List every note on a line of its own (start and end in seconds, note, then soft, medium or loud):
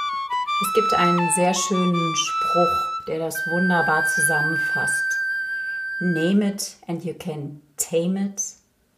0.00 0.10 D6 loud
0.09 0.29 C#6 loud
0.29 0.45 B5 medium
0.46 0.66 D6 loud
0.64 1.20 E6 loud
1.18 1.57 A5 loud
1.56 1.72 C#6 medium
1.73 1.91 D6 medium
1.93 2.24 D6 loud
2.26 2.96 E6 loud
3.35 6.28 G6 medium